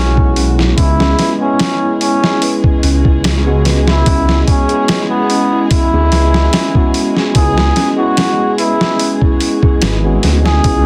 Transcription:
0.00 0.74 B1 medium
0.00 0.77 G#3 medium
0.00 0.78 B3 medium
0.00 0.36 C#4 loud
0.00 0.63 C#4 loud
0.00 0.78 C#4 medium
0.00 0.59 E4 loud
0.00 0.80 E4 loud
0.00 0.79 F#4 medium
0.00 0.99 G#4 loud
0.00 1.19 B4 medium
0.17 kick medium
0.36 0.57 C#4 loud
0.36 open hi-hat medium
0.59 0.69 E4 medium
0.59 snare soft
0.77 1.14 C#2 loud
0.77 1.35 G#3 medium
0.77 10.86 G#3 medium
0.77 1.35 B3 medium
0.77 1.36 C#4 medium
0.77 1.35 E4 loud
0.77 1.36 E4 medium
0.77 10.86 G#4 medium
0.77 kick loud
0.77 open hi-hat medium
0.99 1.18 G#4 loud
0.99 snare medium
1.19 1.39 B4 medium
1.19 snare soft
1.19 open hi-hat medium
1.39 3.41 G#3 medium
1.39 3.42 B3 medium
1.39 3.43 C#4 medium
1.39 1.96 C#4 medium
1.44 3.44 E4 medium
1.59 1.81 C#4 medium
1.59 snare loud
1.59 open hi-hat medium
1.82 1.93 E4 loud
2.01 2.58 C#4 loud
2.01 open hi-hat medium
2.23 2.41 G#4 loud
2.23 snare medium
2.42 2.63 B4 medium
2.42 open hi-hat medium
2.64 kick medium
2.83 4.03 C#2 medium
2.83 3.04 C#4 loud
2.83 open hi-hat medium
3.05 3.16 E4 loud
3.05 kick medium
3.24 snare loud
3.24 open hi-hat medium
3.46 4.02 G#3 medium
3.46 4.02 B3 medium
3.46 4.03 C#4 medium
3.46 4.03 F#4 loud
3.46 3.64 G#4 loud
3.65 3.86 B4 medium
3.65 snare soft
3.65 open hi-hat medium
3.88 4.42 E4 loud
3.88 snare medium
4.06 4.43 C#2 loud
4.06 4.64 G#3 medium
4.06 4.65 B3 medium
4.06 4.27 C#4 loud
4.06 4.65 C#4 medium
4.06 4.66 E4 medium
4.06 kick loud
4.06 open hi-hat medium
4.29 4.40 E4 loud
4.29 snare medium
4.48 5.04 C#4 loud
4.48 kick loud
4.48 open hi-hat medium
4.68 6.70 G#3 medium
4.68 6.71 B3 medium
4.68 6.72 C#4 medium
4.68 4.88 G#4 loud
4.68 closed hi-hat soft
4.73 6.72 E4 medium
4.88 5.10 B4 medium
4.88 snare loud
4.88 open hi-hat medium
5.11 5.66 B3 loud
5.30 5.51 C#4 loud
5.30 open hi-hat medium
5.52 5.63 E4 loud
5.71 7.20 E4 loud
5.71 kick loud
5.71 open hi-hat medium
5.93 6.10 D2 loud
5.93 6.11 G#4 medium
6.12 6.49 C#2 loud
6.12 6.33 B4 medium
6.12 snare soft
6.12 open hi-hat medium
6.34 snare medium
6.53 6.74 C#4 loud
6.53 snare loud
6.53 open hi-hat loud
6.74 7.30 G#3 medium
6.74 7.31 B3 medium
6.74 7.31 C#4 medium
6.74 6.86 E4 loud
6.74 7.32 F#4 loud
6.74 kick loud
6.94 open hi-hat medium
7.17 7.35 G#4 loud
7.17 snare soft
7.35 7.72 C#2 loud
7.35 7.93 G#3 medium
7.35 7.93 B3 medium
7.35 7.94 C#4 medium
7.35 7.94 E4 medium
7.35 7.92 G#4 loud
7.35 7.56 B4 medium
7.35 kick loud
7.35 open hi-hat medium
7.58 snare medium
7.76 7.98 C#4 loud
7.76 snare soft
7.76 open hi-hat medium
7.96 9.98 G#3 medium
7.96 9.99 B3 medium
7.96 10.00 C#4 medium
7.96 8.10 E4 loud
7.96 8.53 F#4 loud
8.02 10.01 E4 medium
8.17 snare loud
8.17 open hi-hat medium
8.40 8.58 G#4 loud
8.58 9.15 E4 loud
8.58 8.80 B4 medium
8.58 open hi-hat medium
8.81 snare medium
8.99 9.21 C#4 loud
8.99 open hi-hat medium
9.22 9.33 E4 loud
9.22 kick medium
9.40 open hi-hat medium
9.63 9.81 G#4 loud
9.63 kick medium
9.82 10.19 G#1 loud
9.82 10.03 B4 medium
9.82 snare loud
9.82 open hi-hat loud
10.03 10.59 G#3 medium
10.03 10.60 B3 medium
10.03 10.60 C#4 medium
10.03 10.61 F#4 loud
10.23 10.60 D2 loud
10.23 10.44 C#4 loud
10.23 snare soft
10.23 open hi-hat medium
10.45 10.56 E4 loud
10.45 10.86 G#4 loud
10.45 snare medium
10.64 10.86 C#2 loud
10.64 10.86 G#3 medium
10.64 10.86 B3 medium
10.64 10.86 C#4 medium
10.64 10.86 E4 medium
10.64 kick loud
10.64 open hi-hat medium

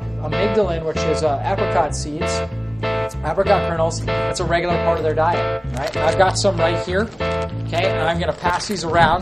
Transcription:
0.01 0.51 A1 medium
0.32 0.54 A4 medium
0.32 0.55 C5 medium
0.32 0.55 E5 medium
0.63 0.76 C2 loud
0.95 1.20 E2 medium
0.95 1.18 A4 medium
0.95 1.18 C5 medium
0.95 1.18 E5 medium
1.26 1.77 A1 loud
1.58 1.80 A4 medium
1.58 1.80 C5 medium
1.58 1.80 E5 medium
1.89 2.02 C2 loud
2.20 2.45 E2 loud
2.20 2.43 A4 medium
2.20 2.43 C5 medium
2.20 2.43 E5 medium
2.51 3.02 A1 loud
2.83 3.05 A4 medium
2.83 3.05 C5 medium
2.83 3.06 E5 loud
3.14 3.27 C2 loud
3.45 3.70 E2 loud
3.45 3.68 A4 medium
3.45 3.68 C5 medium
3.45 3.68 E5 loud
3.76 4.27 A1 loud
4.07 4.30 A4 medium
4.07 4.30 C5 medium
4.07 4.30 E5 loud
4.39 4.52 C2 loud
4.70 4.95 E2 loud
4.70 4.93 A4 medium
4.70 4.93 C5 medium
4.70 4.93 E5 medium
5.01 5.52 A1 medium
5.33 5.55 A4 medium
5.33 5.55 C5 medium
5.33 5.56 E5 medium
5.64 5.77 C2 loud
5.96 6.10 G1 medium
5.96 6.18 A4 medium
5.96 6.18 C5 medium
5.96 6.18 E5 medium
6.11 6.26 A1 medium
6.26 6.77 A1 loud
6.59 6.81 A4 medium
6.59 6.81 C5 medium
6.59 6.81 E5 medium
6.89 7.02 E2 medium
7.20 7.46 E2 loud
7.20 7.43 A4 medium
7.20 7.43 C5 medium
7.20 7.43 E5 medium
7.52 8.03 A1 loud
7.83 8.06 A4 medium
7.83 8.06 C5 medium
7.83 8.06 E5 medium
8.14 8.27 E2 loud
8.46 8.50 E2 loud
8.46 8.50 A4 medium
8.46 8.50 C5 medium
8.46 8.50 E5 medium

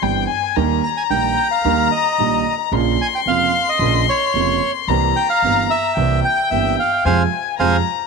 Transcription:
0.02 0.25 G1 soft
0.02 0.25 G2 soft
0.02 0.25 E3 soft
0.02 0.24 G3 soft
0.02 0.25 C4 soft
0.02 0.25 G4 soft
0.02 0.28 G5 medium
0.28 0.57 G#5 medium
0.55 0.79 D#2 medium
0.55 0.79 D#3 medium
0.55 0.79 G3 medium
0.55 0.79 A#3 medium
0.55 0.79 G4 medium
0.55 2.74 A#5 medium
0.84 0.90 A#5 medium
0.97 1.03 G#5 medium
1.10 1.33 A#1 medium
1.10 1.33 A#1 soft
1.10 1.33 A#2 soft
1.10 1.33 D#3 soft
1.10 1.33 G3 soft
1.10 1.33 A#3 soft
1.10 1.33 G4 soft
1.10 1.48 G5 medium
1.51 1.88 F5 medium
1.65 1.87 D#2 medium
1.65 1.88 D#3 medium
1.65 1.87 G3 medium
1.65 1.87 A#3 medium
1.65 1.88 G4 medium
1.91 2.55 D#5 medium
2.18 2.41 A#1 soft
2.18 2.42 A#1 soft
2.18 2.42 A#2 soft
2.18 2.41 D#3 soft
2.18 2.42 G3 soft
2.18 2.42 A#3 soft
2.18 2.42 G4 soft
2.72 2.95 A#1 medium
2.72 2.95 A#2 medium
2.72 2.95 C#3 medium
2.72 2.95 F3 medium
2.72 2.96 A#3 medium
2.72 2.95 F4 medium
2.72 4.90 C6 medium
3.01 3.07 G#5 medium
3.15 3.21 G5 medium
3.26 3.49 F1 medium
3.26 3.49 F1 soft
3.26 3.50 F2 soft
3.26 3.49 C#3 soft
3.26 3.50 F3 soft
3.26 3.49 A#3 soft
3.26 3.50 F4 soft
3.26 3.69 F5 medium
3.69 4.06 D#5 medium
3.79 4.02 A#1 medium
3.79 4.04 A#1 medium
3.79 4.04 A#2 medium
3.79 4.03 C#3 medium
3.79 4.03 F3 medium
3.79 4.04 A#3 medium
3.79 4.04 F4 medium
4.09 4.72 C#5 medium
4.34 4.57 F1 medium
4.34 4.58 F1 soft
4.34 4.58 F2 soft
4.34 4.58 C#3 soft
4.34 4.58 F3 soft
4.34 4.58 A#3 soft
4.34 4.58 F4 soft
4.88 5.11 C2 medium
4.88 5.12 C2 medium
4.88 5.12 C3 medium
4.88 5.12 E3 medium
4.88 5.12 A#3 medium
4.88 5.12 C4 medium
4.88 5.12 G4 medium
4.88 5.97 A#5 medium
5.16 5.28 G5 medium
5.30 5.67 F5 medium
5.42 5.65 G1 medium
5.42 5.66 G1 soft
5.42 5.66 G2 soft
5.42 5.66 E3 soft
5.42 5.66 A#3 soft
5.42 5.66 C4 soft
5.42 5.66 G4 soft
5.70 6.20 E5 medium
5.97 6.19 C2 medium
5.97 6.20 C2 medium
5.97 6.20 C3 medium
5.97 6.20 E3 medium
5.97 6.20 A#3 medium
5.97 6.20 C4 medium
5.97 6.20 G4 medium
5.97 7.06 G5 medium
6.25 6.49 G5 medium
6.51 6.74 G1 soft
6.51 6.74 G2 soft
6.51 6.74 E3 soft
6.51 6.74 A#3 soft
6.51 6.74 C4 soft
6.51 6.74 G4 soft
6.51 6.76 E5 medium
6.79 7.04 F5 medium
7.05 7.25 F2 medium
7.05 7.23 C3 medium
7.05 7.23 F3 medium
7.05 7.23 G#3 medium
7.05 7.23 C5 medium
7.05 7.23 F5 medium
7.05 7.58 G#5 medium
7.05 7.23 G#5 medium
7.59 7.79 F2 medium
7.59 7.77 C3 medium
7.59 7.77 F3 medium
7.59 7.77 G#3 medium
7.59 7.77 C5 medium
7.59 7.77 F5 medium
7.59 7.77 G#5 medium
7.59 8.06 A#5 medium

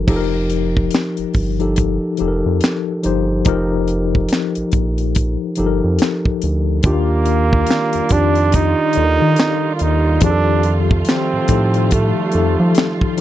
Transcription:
0.07 0.89 F1 loud
0.07 1.25 F3 loud
0.07 1.25 D#4 medium
0.07 1.26 G4 medium
0.07 0.17 A4 medium
0.07 kick loud
0.07 crash medium
0.16 1.29 A#4 loud
0.50 closed hi-hat medium
0.77 kick medium
0.91 snare loud
0.91 closed hi-hat medium
0.95 clap medium
1.17 1.25 G1 soft
1.17 closed hi-hat soft
1.33 1.98 G1 medium
1.33 kick medium
1.33 open hi-hat soft
1.59 2.07 F3 medium
1.59 2.08 D#4 medium
1.59 2.08 G4 medium
1.59 2.09 A4 medium
1.59 closed hi-hat soft
1.76 kick medium
1.76 closed hi-hat medium
2.17 2.43 F1 medium
2.17 2.88 F3 medium
2.17 2.88 D#4 medium
2.17 2.89 G4 medium
2.17 2.28 A4 medium
2.17 closed hi-hat medium
2.28 2.93 A#4 medium
2.46 2.61 F2 loud
2.61 snare loud
2.61 closed hi-hat medium
2.65 clap medium
3.03 3.43 G1 medium
3.03 3.38 F3 medium
3.03 3.38 D#4 medium
3.03 3.39 G4 medium
3.03 3.39 C5 medium
3.03 closed hi-hat medium
3.45 4.27 F1 loud
3.45 4.78 F3 loud
3.45 4.79 D#4 loud
3.45 4.79 G4 loud
3.45 4.80 A#4 loud
3.45 kick loud
3.45 closed hi-hat medium
3.88 closed hi-hat medium
4.15 kick medium
4.29 snare loud
4.29 closed hi-hat medium
4.33 clap medium
4.55 4.64 A#1 medium
4.55 closed hi-hat medium
4.72 5.37 A#1 medium
4.72 kick medium
4.72 closed hi-hat medium
4.98 closed hi-hat soft
5.15 kick medium
5.15 closed hi-hat medium
5.55 5.81 G1 medium
5.55 6.58 F3 medium
5.55 6.59 D#4 medium
5.55 6.59 G4 medium
5.55 closed hi-hat medium
5.60 5.66 A4 medium
5.66 6.63 A#4 medium
5.84 5.99 F2 medium
5.99 snare loud
5.99 closed hi-hat medium
6.03 clap medium
6.25 kick medium
6.42 6.81 D2 medium
6.42 closed hi-hat medium
6.83 7.65 D#2 loud
6.83 7.85 D#3 medium
6.83 10.18 D#3 medium
6.83 13.21 G3 medium
6.83 8.14 A#3 loud
6.83 7.85 D4 medium
6.83 13.21 F4 medium
6.83 7.86 F4 medium
6.83 7.86 G4 loud
6.83 10.18 D5 medium
6.83 kick loud
6.83 closed hi-hat medium
7.25 closed hi-hat medium
7.53 kick loud
7.67 snare loud
7.67 closed hi-hat medium
7.71 clap medium
7.93 8.01 F2 medium
7.93 closed hi-hat medium
8.09 8.74 F2 medium
8.09 8.80 D#3 medium
8.09 8.80 D4 medium
8.09 8.57 D4 loud
8.09 8.81 F4 medium
8.09 8.81 G4 medium
8.09 kick medium
8.09 closed hi-hat medium
8.35 closed hi-hat soft
8.52 9.75 D#4 loud
8.52 kick medium
8.52 closed hi-hat medium
8.93 9.96 D#3 medium
8.93 9.97 F4 medium
8.93 9.97 D5 medium
8.93 closed hi-hat medium
8.97 9.19 D#2 medium
8.97 9.04 A4 medium
9.04 10.01 A#4 medium
9.22 9.37 D#3 medium
9.36 snare loud
9.36 closed hi-hat medium
9.40 clap medium
9.75 9.83 F4 medium
9.75 closed hi-hat medium
9.81 10.19 D#2 medium
9.81 10.23 D#4 loud
10.21 11.03 F2 loud
10.21 11.23 D#3 medium
10.21 11.23 F3 medium
10.21 13.21 F3 medium
10.21 13.21 A3 medium
10.21 10.79 D4 loud
10.21 11.24 G4 medium
10.21 10.31 G#4 medium
10.21 kick loud
10.21 closed hi-hat medium
10.31 11.28 A4 loud
10.63 closed hi-hat medium
10.91 kick loud
11.05 11.94 C4 loud
11.05 snare loud
11.05 closed hi-hat medium
11.10 clap loud
11.33 11.40 A2 soft
11.48 12.13 A2 medium
11.48 12.18 F3 medium
11.48 12.18 D#4 medium
11.48 12.19 G4 medium
11.48 12.19 A4 medium
11.48 kick medium
11.48 closed hi-hat medium
11.74 closed hi-hat soft
11.91 13.18 A3 medium
11.91 kick medium
11.91 closed hi-hat medium
12.32 12.57 F2 medium
12.32 13.02 F3 medium
12.32 13.03 D#4 medium
12.32 13.03 G4 medium
12.32 13.04 A4 medium
12.32 closed hi-hat medium
12.60 12.75 F3 medium
12.75 snare loud
12.75 closed hi-hat medium
12.79 clap medium
13.01 kick medium
13.17 13.21 F3 medium
13.17 closed hi-hat medium

